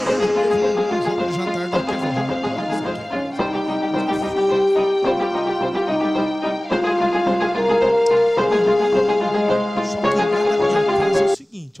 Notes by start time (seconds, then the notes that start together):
0.06 F1 F2 G#3 G#4 C5 F5, taiko, sub drop
0.21 F2 G#3 G#4
0.35 F1 F2 G#3 F4
0.49 F2 G#3 G#4
0.62 F1 F2 G#3 C5, taiko
0.76 F2 G#3 G#4
0.90 F1 F2 G#3 F4
1.04 F2 G#3 G#4
1.18 F1 F2 G#3 C5, taiko
1.46 F1 F2 G#3 F4
1.73 F1 F2 G#3 C4 C5, taiko
1.88 F2 G#3 G#4
2.02 F1 F2 G#3 F4
2.15 F2 G#3 G#4
2.29 F1 F2 G#3 C5, taiko
2.43 F2 G#3 G#4
2.55 F1 F2 G#3 D#4 F4
2.70 F2 G#3 G#4
2.84 F1 F2 G#3 C5, taiko
3.11 F1 F2 G#3 C#4 F4
3.38 C2 G3 D#4 C5 G5, taiko
3.52 C2 G3 G4
3.67 C2 G3 D#4
3.81 C2 G3 G4
3.94 C2 G3 C5, taiko
4.08 C2 G3 G4
4.21 C2 G3 D#4 G4
4.36 C2 G3 G4
4.49 C2 G3 C5, taiko
4.77 C2 G3 D#4
5.04 C2 G3 F4 C5, taiko
5.19 C2 G3 G4
5.33 C2 G3 D#4
5.46 C2 G3 G4
5.60 C2 G3 C5, taiko
5.74 C2 G3 G4
5.88 C2 G3 D#4
6.01 C2 G3 G4
6.15 C2 G3 C5, taiko
6.44 C2 G3 D#4
6.71 C2 G#3 F4 C5 F5, taiko
6.85 C2 G#3 G#4
6.99 C2 G#3 F4
7.13 C2 G#3 G#4
7.27 C2 G#3 C5, taiko
7.40 C2 G#3 G#4
7.54 C2 G#3 F4 A#4
7.68 C2 G#3 G#4
7.82 C2 G#3 C5, taiko
8.10 C2 G#3 F4
8.37 C2 G#3 G#4 C5, taiko
8.52 C2 G#3 G#4
8.65 C2 G#3 F4
8.79 C2 G#3 G#4
8.92 C2 G#3 C5, taiko
9.07 C2 G#3 G#4
9.21 C2 G#3 F4
9.34 C2 G#3 G#4
9.48 C2 G#3 C5, taiko
9.76 C2 G#3 F4
10.04 C#2 G#3 G#4 C#5 F5, taiko
10.18 C#2 G#3 G#4
10.31 C#2 G#3 F4
10.45 C#2 G#3 G#4
10.59 C#2 G#3 C#5, taiko
10.73 C#2 G#3 G#4
10.87 C#2 G#3 F4 G4
11.01 C#2 G#3 G#4
11.14 C#2 G#3 C#5, taiko